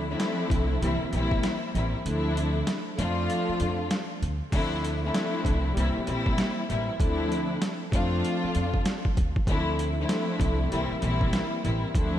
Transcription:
Already playing: upright bass D2
0.09 string section F3 A3 C4 D4 E4
0.20 snare, closed hi-hat
0.50 upright bass C2, kick, closed hi-hat
0.80 upright bass C2, string section E3 G3 A#3 C4 E4, closed hi-hat
1.01 muted upright bass stroke
1.10 upright bass A#1, string section E3 G3 A#3 C4 E4, closed hi-hat
1.31 kick
1.43 snare, closed hi-hat
1.73 upright bass A1, string section E3 G3 A#3 C4 E4, closed hi-hat
2.04 upright bass D2, string section F3 A3 C4 D4 E4, closed hi-hat
2.37 closed hi-hat
2.67 snare, closed hi-hat
2.96 upright bass F2, string section F3 A3 C4 D4 F4, closed hi-hat
3.30 closed hi-hat
3.49 muted upright bass stroke
3.60 upright bass F2, closed hi-hat
3.91 snare, closed hi-hat
4.22 upright bass D2, closed hi-hat
4.51 upright bass D2, string section F3 A3 C4 D4 E4, kick, closed hi-hat, crash
4.84 closed hi-hat
5.03 string section F3 A3 C4 D4 E4
5.14 snare, closed hi-hat
5.45 upright bass C2, kick, closed hi-hat
5.74 upright bass C2, string section E3 G3 A#3 C4 E4, closed hi-hat
5.96 muted upright bass stroke
6.05 upright bass A#1, string section E3 G3 A#3 C4 E4, closed hi-hat
6.26 kick
6.38 snare, closed hi-hat
6.68 upright bass A1, string section E3 G3 A#3 C4 E4, closed hi-hat
6.99 upright bass D2, string section F3 A3 C4 D4 E4, kick, closed hi-hat
7.32 closed hi-hat
7.62 snare, closed hi-hat
7.90 upright bass F2, string section F3 A3 C4 D4 F4, kick, closed hi-hat
8.25 closed hi-hat
8.44 muted upright bass stroke
8.55 upright bass F2, closed hi-hat
8.74 kick
8.85 snare, closed hi-hat
9.05 kick
9.17 upright bass D2, kick, closed hi-hat
9.36 kick
9.46 upright bass D2, string section F3 A3 C4 D4 E4, kick, closed hi-hat
9.79 closed hi-hat
9.98 string section F3 A3 C4 D4 E4
10.09 snare, closed hi-hat
10.40 upright bass C2, kick, closed hi-hat
10.70 upright bass C2, string section E3 G3 A#3 C4 E4, closed hi-hat
10.91 muted upright bass stroke
10.99 upright bass A#1, string section E3 G3 A#3 C4 E4, closed hi-hat
11.21 kick
11.33 snare, closed hi-hat
11.63 upright bass A1, string section E3 G3 A#3 C4 E4, closed hi-hat
11.94 upright bass D2, string section F3 A3 C4 D4 E4, kick, closed hi-hat

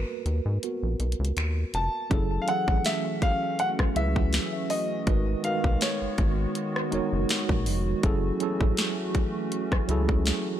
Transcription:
Already playing: tine electric piano A#3 B3 F#4 A#4 B4
0.26 analog synth bass D#2, closed hi-hat
0.46 analog synth bass G#2
0.63 tine electric piano B3 F#4 A#4, closed hi-hat
0.83 analog synth bass A#1
1.00 analog synth bass B1, closed hi-hat
1.12 closed hi-hat
1.19 analog synth bass C#2
1.25 closed hi-hat
1.37 analog synth bass D#2, finger snap, closed hi-hat
1.74 analog synth bass F1, grand piano A5, closed hi-hat
2.10 analog synth bass F#1, analog synth pad E3 A3 C#4 F#4, tine electric piano F#3 C#4 E4 G#4 A4, kick, closed hi-hat
2.42 grand piano F5
2.47 tine electric piano E3 F#3 C#4 G#4 A4, grand piano F#5, closed hi-hat
2.68 analog synth bass A1, kick
2.85 grand piano E5, snare, closed hi-hat
3.22 grand piano F5, kick, closed hi-hat
3.59 grand piano F#5, closed hi-hat
3.79 analog synth bass C#2, kick, cross-stick
3.95 analog synth bass C#2, tine electric piano F#3 C#4 E4 G#4 B4, grand piano E5, closed hi-hat
4.16 kick
4.33 snare, closed hi-hat
4.70 grand piano D#5, open hi-hat
5.06 analog synth bass G#1, analog synth pad D#3 G#3 B3, tine electric piano G#3 D#4 F#4 A#4 B4, kick, closed hi-hat
5.43 tine electric piano G#3 D#4 F#4 A#4 B4, grand piano F5, closed hi-hat
5.64 analog synth bass B1, kick
5.81 grand piano C#5, snare, closed hi-hat
6.01 analog synth bass G#1
6.18 analog synth bass G#1, kick, closed hi-hat
6.55 closed hi-hat
6.76 cross-stick
6.91 analog synth bass F#1, tine electric piano G#3 D#4 F#4 A#4 C#5, closed hi-hat
7.13 analog synth bass F#1
7.29 snare, closed hi-hat
7.49 analog synth bass A#1, kick
7.66 analog synth bass F1, open hi-hat
8.02 analog synth bass F#1, analog synth pad E3 A3 C#4, tine electric piano F#3 C#4 E4 G#4 A4, kick, closed hi-hat
8.40 tine electric piano F#3 C#4 E4 G#4 A4, closed hi-hat
8.61 analog synth bass A1, kick
8.77 snare, closed hi-hat
9.15 kick, closed hi-hat
9.52 closed hi-hat
9.72 analog synth bass C#2, kick, cross-stick
9.88 analog synth bass C#2, tine electric piano F#3 C#4 E4 G#4 A4, closed hi-hat
10.09 kick
10.26 snare, closed hi-hat

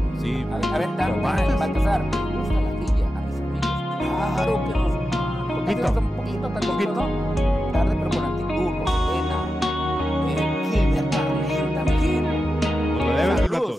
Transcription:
Already playing: analog synth bass G#1, analog synth pad D#3 F#3 G#3 B3 G#4
0.63 clean electric guitar F4, snare, closed hi-hat
1.00 analog synth bass F#1, clean electric guitar D#4
1.38 clean electric guitar C#4, kick, closed hi-hat
1.75 analog synth bass F#1, clean electric guitar D#4, kick
2.13 clean electric guitar F4, snare, closed hi-hat
2.50 clean electric guitar D#4, kick
2.88 analog synth bass C#2, analog synth pad C#3 F3 F4, kick, closed hi-hat
3.62 clean electric guitar F4, snare, closed hi-hat
4.00 analog synth bass B1, clean electric guitar D#4
4.37 clean electric guitar C#4, closed hi-hat
4.75 analog synth bass B1, clean electric guitar D#4, kick
5.12 clean electric guitar F4, snare, closed hi-hat
5.49 clean electric guitar D#4
5.87 analog synth bass G#1, analog synth pad D#3 F#3 B3 G#4, kick, closed hi-hat
6.62 clean electric guitar F4, snare, closed hi-hat
7.00 analog synth bass F#1, clean electric guitar D#4
7.37 clean electric guitar C#4, kick, closed hi-hat
7.74 analog synth bass F#1, clean electric guitar D#4, kick
8.11 clean electric guitar F4, snare, closed hi-hat
8.49 clean electric guitar D#4
8.85 analog synth bass D#2, clean electric guitar D#3 F#3 C#4 F#4, analog synth pad D#3 F#3 C#4 F#4 A#4, celesta A#5, kick, closed hi-hat, crash
8.89 clean electric guitar D#4 A#4
9.23 clean electric guitar D#4 A#4
9.29 clean electric guitar C#4
9.43 analog synth bass D#2
9.62 clean electric guitar D#3 F#3 C#4 D#4 F#4, snare, closed hi-hat, tambourine
9.66 clean electric guitar A#4
9.98 analog synth bass D#2, clean electric guitar C#4 D#4 A#4
10.04 clean electric guitar C#4
10.36 clean electric guitar F#3 C#4 D#4, closed hi-hat
10.40 clean electric guitar D#4 A#4
10.74 analog synth bass C#2, clean electric guitar D#4 A#4, kick
10.79 clean electric guitar C#4
11.12 clean electric guitar D#3 F#3 C#4 D#4 A#4, snare, closed hi-hat, tambourine
11.49 clean electric guitar D#4 A#4
11.54 clean electric guitar C#4
11.86 analog synth bass D#2, clean electric guitar D#3 G#3 B3 D#4, analog synth pad G#3 B3 G#4, celesta F5, kick, closed hi-hat
11.91 clean electric guitar A#4
12.24 clean electric guitar D#4 A#4
12.29 clean electric guitar B3
12.44 analog synth bass D#2
12.61 clean electric guitar D#3 G#3 B3 D#4, snare, closed hi-hat, tambourine
12.65 clean electric guitar A#4
12.99 analog synth bass D#2, clean electric guitar C#4 D#4 A#4
13.04 clean electric guitar B3
13.36 clean electric guitar G#3 B3 D#4, celesta C#5, kick, closed hi-hat
13.40 clean electric guitar D#4 A#4

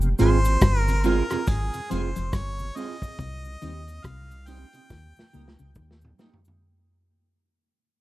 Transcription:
Already playing: sub bass F1
0.01 tonewheel organ F2 C3, cabasa
0.19 sub bass G#1, clean electric guitar G#2 C4 F4 G#4, tonewheel organ G#3 C4 F4, harmonica C5, closed hi-hat, cabasa
0.45 closed hi-hat, cabasa
0.61 sub bass G1, clean electric guitar G2, kick, cross-stick, closed hi-hat, cabasa
0.78 harmonica A#4
0.88 tonewheel organ F2 C3, closed hi-hat, cabasa
1.04 tonewheel organ G#3 C4 F4, clean electric guitar C4 F4 G#4, harmonica A#4, closed hi-hat, cabasa
1.30 tonewheel organ F2 C3, clean electric guitar C4 F4 G#4, cross-stick, closed hi-hat, cabasa
1.47 sub bass G#1, clean electric guitar G#2, harmonica G#4, kick, closed hi-hat, cabasa
1.74 tonewheel organ F2 C3, closed hi-hat, cabasa
1.90 sub bass F1, clean electric guitar F2 C4 F4 G#4, tonewheel organ G#3 C4 F4, harmonica C5, closed hi-hat, cabasa
2.16 sub bass F1, clean electric guitar F2, closed hi-hat, cabasa
2.33 sub bass G1, clean electric guitar G2, harmonica C#5, kick, cross-stick, closed hi-hat, cabasa
2.59 tonewheel organ F2 C3, cabasa
2.76 tonewheel organ G#3 C4 F4, clean electric guitar C4 F4 G#4, harmonica D#5, open hi-hat, cabasa
3.02 kick, cabasa
3.19 sub bass C2, clean electric guitar C3, kick, closed hi-hat, cabasa
3.45 tonewheel organ C3, cabasa
3.62 sub bass D#2, clean electric guitar D#3 C4 D#4 G4, tonewheel organ G3 C4 D#4, closed hi-hat, cabasa
3.88 closed hi-hat, cabasa
4.04 sub bass C2, clean electric guitar C3, harmonica F5, kick, cross-stick, closed hi-hat, cabasa
4.30 tonewheel organ C3, closed hi-hat, cabasa
4.46 tonewheel organ G3 C4 D#4, clean electric guitar C4 D#4 G4, harmonica G5, closed hi-hat, cabasa
4.73 tonewheel organ C3, clean electric guitar C4 D#4 G4, closed hi-hat, cabasa
4.90 sub bass D#2, clean electric guitar D#3, kick, snare, cabasa
5.16 tonewheel organ D#2 A#2, snare, cabasa
5.33 sub bass C#2, clean electric guitar C#3 A#3 D#4 G4, tonewheel organ G3 A#3 D#4, cabasa
5.48 snare
5.59 sub bass C#2, clean electric guitar C#3, cabasa
5.75 sub bass D#2, clean electric guitar D#3, kick, mid tom, cabasa
5.91 snare
6.01 tonewheel organ D#2 A#2, mid tom, cabasa
6.18 tonewheel organ G3 A#3 D#4, clean electric guitar A#3 D#4 G4, snare, cabasa
6.34 floor tom
6.45 floor tom, cabasa

